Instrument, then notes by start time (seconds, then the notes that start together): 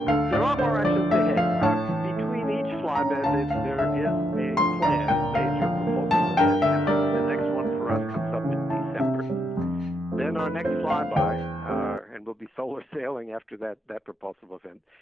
upright piano
0.06 D2 A4 F5
0.33 A2 D5
0.58 D3 C5
0.84 F3 D5
1.10 A3 E5
1.36 F3 F5
1.61 A2 C#5 A5
1.89 E3
2.16 A3
2.43 C#4
2.72 E4
2.95 A#5
3.00 C#4
3.24 D2 F5 A5
3.50 F5
3.55 A2
3.79 D3 E5
4.05 F3 E5
4.33 A3
4.57 F3 C6
4.82 D2 D5 A#5
5.08 A#2 G5
5.35 D3 F5
5.61 F3 F5
5.87 A#3
6.11 F3 A5
6.37 G2 A#4 G5
6.62 D3 E5
6.87 G3 A#4 D5
7.13 A#3
7.38 D4
7.65 A#3
7.89 A2
8.16 E3
8.44 C#3
8.70 E4 A5
8.99 C3 E5
9.30 G3
9.57 F2
10.12 A3 C4 F4
10.39 B4
10.64 A3 C4 F4 C5
10.90 F5
11.16 E2 C5 G5
11.68 A3 C4 G4